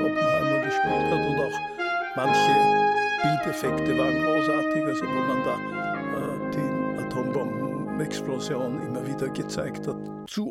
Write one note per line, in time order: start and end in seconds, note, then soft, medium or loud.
0.00 0.15 D#4 loud
0.00 0.14 D#5 loud
0.16 0.26 D#4 loud
0.16 0.37 D#5 loud
0.39 0.60 D#4 loud
0.39 0.61 D#5 loud
0.62 0.73 G4 loud
0.62 0.85 G5 loud
0.84 1.42 D#2 medium
0.84 1.09 D#3 medium
0.84 1.09 C4 medium
0.84 1.50 G#4 medium
0.84 1.52 G#5 loud
1.53 1.64 G#4 loud
1.53 1.64 G#5 loud
1.78 1.99 F4 medium
1.78 1.99 F5 loud
2.00 2.22 G4 medium
2.00 2.24 G5 medium
2.23 2.81 G#1 medium
2.23 2.48 D#3 medium
2.23 2.48 C4 medium
2.23 2.90 G#4 loud
2.23 2.89 G#5 loud
2.94 3.04 G#4 loud
2.94 3.15 G#5 loud
3.17 3.38 F4 medium
3.17 3.39 F5 loud
3.40 3.61 D#4 medium
3.40 3.62 D#5 medium
3.62 4.20 D#2 medium
3.62 3.87 D#3 medium
3.62 3.87 C4 medium
3.62 4.97 D#4 loud
3.62 4.98 D#5 loud
5.00 10.26 G#1 medium
5.00 5.66 F3 medium
5.00 5.66 C4 medium
5.00 5.66 C5 loud
5.70 6.36 F3 medium
5.70 6.36 C4 medium
5.70 5.81 F4 medium
5.70 5.94 F5 loud
5.93 6.15 C#4 medium
5.93 6.17 C#5 medium
6.16 6.38 C4 medium
6.16 6.38 C5 medium
6.39 7.82 F3 medium
6.39 7.81 C4 medium
6.39 7.82 C4 medium
6.39 7.81 C5 medium
7.86 10.26 D#3 medium
7.86 10.26 G#3 medium
7.86 10.26 C4 medium
7.86 10.26 G#4 medium